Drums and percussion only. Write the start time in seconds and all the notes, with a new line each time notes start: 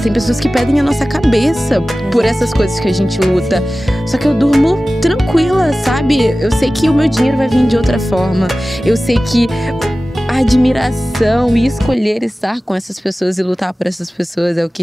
0.24 tambourine
0.58 clap
0.90 tambourine
1.24 kick
1.56 tambourine
1.89 clap
2.22 tambourine
2.55 kick
2.89 tambourine
3.22 clap
3.55 tambourine
3.88 kick
4.21 tambourine
4.54 clap
4.87 tambourine
5.20 kick
5.53 tambourine
5.86 clap
6.19 tambourine
6.52 kick
6.85 tambourine
7.18 clap
7.51 tambourine
7.84 kick
8.17 tambourine
8.50 clap
8.83 tambourine
9.16 kick
9.49 tambourine
9.82 clap
10.15 tambourine
10.48 kick
10.82 tambourine
11.15 clap
11.48 tambourine
11.81 kick, snare